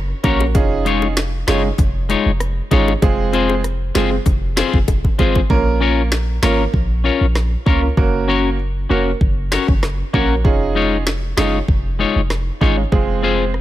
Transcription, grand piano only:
0.24 A#3 C#4 F#4 A#4
0.55 C#4 D#4 F4 G#4
1.47 C#4 D#4 F4 G#4
2.71 C#4 D#4 F4 G#4
3.02 G#3 C4 F4 G#4
3.95 G#3 C4 F4 G#4
5.19 G#3 C4 F4 G#4
5.50 A#3 C#4 F4 A#4
6.43 A#3 C#4 F4 A#4
7.66 A#3 C#4 F4 A#4
7.97 A#3 C#4 F#4 A#4
8.90 A#3 C#4 F#4 A#4
10.13 A#3 C#4 F#4 A#4
10.44 C#4 D#4 F4 G#4
11.37 C#4 D#4 F4 G#4
12.61 C#4 D#4 F4 G#4
12.92 G#3 C4 F4 G#4

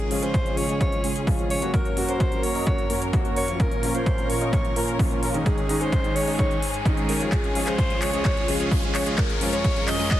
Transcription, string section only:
Already playing: C#3 C#4 F4 G#4
1.74 F#2 F#3 C#4 A#4
3.60 A#2 F3 A#4
5.46 G#2 D#3 G#4
7.32 C#2 C#3 F4
9.18 F#2 C#4 A#4

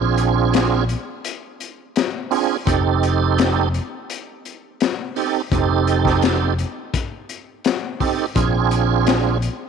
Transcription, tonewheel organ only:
Already playing: C4 D4 F4 G#4
2.31 C4 D4 F4 G#4
2.66 C4 D#4 G4 A4
5.16 C4 D#4 G4 A4
5.52 C4 D#4 G4 A4
8.00 C4 D#4 G4 A4
8.35 C4 D4 F4 G#4

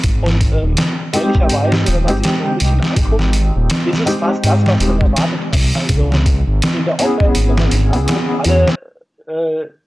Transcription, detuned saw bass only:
0.04 G#1
0.62 D#1
1.51 G#2
1.87 D#1
2.09 G#1
2.61 C2
2.96 G#1
3.56 D#1
4.44 G#2
4.80 D#1
5.01 G#1
5.53 C2
5.89 C#2
6.47 G#1
7.35 G#1
7.72 G#1
7.93 C#2
8.45 E2

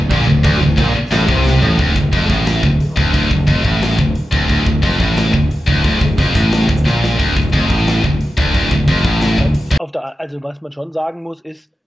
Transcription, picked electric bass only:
0.10 A#1
0.27 D1
0.44 D1
0.61 D1
0.78 A#1
0.95 muted picked electric bass stroke
1.11 A1
1.29 C2
1.62 A1
1.79 D1
1.96 D1
2.13 F1
2.29 A1
2.63 D1
2.97 D1
3.14 D1
3.31 D1
3.48 F1
3.65 A1
3.98 D1
4.32 D1
4.50 D1
4.66 D1
4.83 F1
5.00 A1
5.33 D1
5.67 D1
5.84 D1
6.01 D1
6.18 F1
6.35 A1
6.69 D1
6.85 A#1
7.20 D1
7.37 D1
7.53 F1
7.70 A1
8.04 D1
8.38 D1
8.55 D1
8.71 D1
8.87 F1
9.04 A1
9.38 D1
9.71 D1

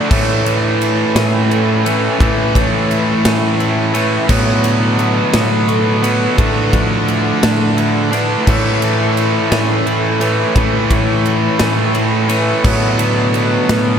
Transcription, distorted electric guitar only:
Already playing: A3
0.10 A2 E3 A3
1.84 A2 E3 A3
2.19 A2 E3 A3
3.94 A2 E3 A3
4.28 B2 F#3 B3
6.03 B2 F#3 B3
6.37 D3 A3 D4
8.12 D3 A3 D4
8.46 A2 E3 A3
10.20 A2 E3 A3
10.55 A2 E3 A3
12.29 A2 E3 A3
12.63 B2 F#3 B3

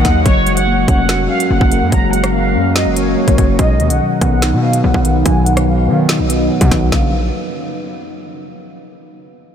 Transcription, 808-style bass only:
0.05 D#2
0.26 F#1
0.88 F1
1.51 F#1
1.61 F#1
1.82 F#2
1.92 F#1
2.55 F#2
2.86 F#1
3.28 F#1
3.38 F#1
3.59 B1
3.80 D#2
3.90 B1
4.21 B1
4.53 B2
4.84 B1
4.94 B1
5.26 B1
5.88 D#3
6.19 B1
6.61 B2
6.72 B1
6.92 A#1

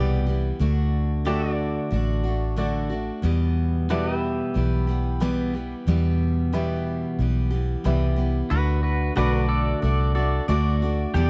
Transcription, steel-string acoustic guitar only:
Already playing: E2 B2 E3 G3 B3 G4
0.27 E3 G3 B3 G4
0.59 D3 A3 D4 F#4
1.25 D3 A3 D4 F#4
1.91 D3 A3 D4 F#4
2.24 A3 D4 F#4
2.56 D3 A3 D4 F#4
2.90 A3 D4 F#4
3.22 E2 B2 E3 G3 B3 G4
3.89 E2 B2 E3 G3 B3 G4
4.54 E3 G3 B3 G4
4.87 E3 G3 B3 G4
5.20 E2 B2 E3 G3 B3 G4
5.54 E3 G3 B3 G4
5.87 E2 B2 E3 G3 B3 G4
6.53 E2 B2 E3 G3 B3 G4
7.19 E3 G3 B3 G4
7.50 E3 G3 B3 G4
7.84 E2 B2 E3 G3 B3 G4
8.16 E3 G3 B3 G4
8.50 D3 A3 D4 F#4
9.16 D3 A3 D4 F#4
9.82 D3 A3 D4 F#4
10.15 A3 D4 F#4
10.48 D3 A3 D4 F#4
10.82 A3 D4 F#4
11.14 E2 B2 E3 G3 B3 G4

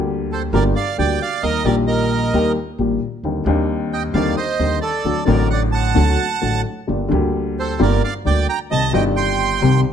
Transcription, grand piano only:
Already playing: D2 D3 G3 A#3 G4
0.53 G1 G2 D3 G3 A#3 G4
0.98 D2 D3 G3 A#3 G4
1.43 D#2 D#3 G3 A#3 G4
1.64 A#1 A#2 D#3 G3 A#3 G4
2.34 D#2 D#3 G3 A#3 G4
2.79 A#1 A#2 D#3 G3 A#3 G4
3.24 D#2 D3 D#3 G3 C4 D#4
3.45 D#2 D#3 G3 C4 D4
3.49 D#4
4.14 D#2 D3 D#3 G3 C4 D#4
4.59 D#2 D3 D#3 G3 C4 D#4
5.05 D2 D3 F#3 A3 F#4
5.25 A1 A2 D3 F#3 A3
5.29 F#4
5.95 D2 D3 F#3 A3 F#4
6.41 A1 A2 D3 F#3 A3 F#4
6.87 G1 G2 D3 G3 A#3 G4
7.09 D2 D3 G3 A#3
7.13 G4
7.79 G1 G2 D3 G3 A#3 G4
8.25 D2 D3 G3 A#3 G4
8.70 C2 C3 D#3 G3 C4 G4
8.91 G1 G2 D#3 G3 C4
8.96 G4
9.62 C2 C3 D#3 G3 C4 G4

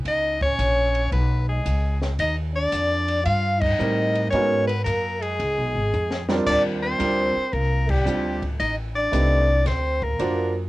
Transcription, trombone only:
0.07 D#4
0.42 C#4
1.12 B3
1.48 G#3
2.19 D#4
2.54 D4
3.24 F4
3.60 D#4
4.31 C#4
4.67 B3
4.84 A#3
5.21 G#3
6.47 D4
6.82 C4
7.54 A#3
7.91 G3
8.60 D#4
8.96 D4
9.67 C4
10.03 A#3

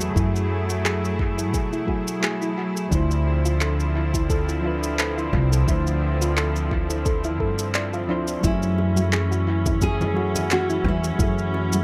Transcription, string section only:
Already playing: F#3 A3 E4 G#4
2.91 D3 F3 C4
8.44 E3 C#4 E4

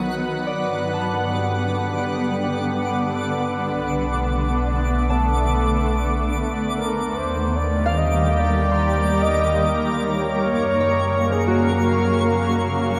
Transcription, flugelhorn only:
0.05 B4
1.32 G4
1.74 G4
3.01 A4
3.41 B4
4.68 D5
5.11 A4
6.78 A#4
7.16 C5
7.57 D5
7.98 D#5
8.39 D5
9.22 D#5
10.05 C#5
11.32 G#4
11.73 A#4

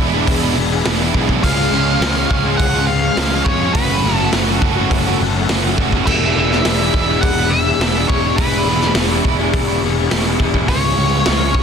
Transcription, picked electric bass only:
0.00 E1
0.27 E1
0.56 E1
0.85 E1
1.14 B1
1.44 C#2
1.71 C#2
2.00 C#2
2.31 C#2
2.60 C#2
3.17 C#2
3.46 F2
3.75 F#1
4.04 F#1
4.33 F#1
4.62 F#1
4.91 F#1
5.20 F#1
5.79 F#1
6.07 E1
6.36 E1
6.65 E1
6.94 E1
7.23 E1
7.79 E1
8.10 E1
8.38 E1
8.65 E1
8.94 E1
9.25 E1
9.53 E1
9.82 E1
10.11 E1
10.40 E1
10.68 C#2
10.97 C#2
11.27 C#2
11.55 C#2

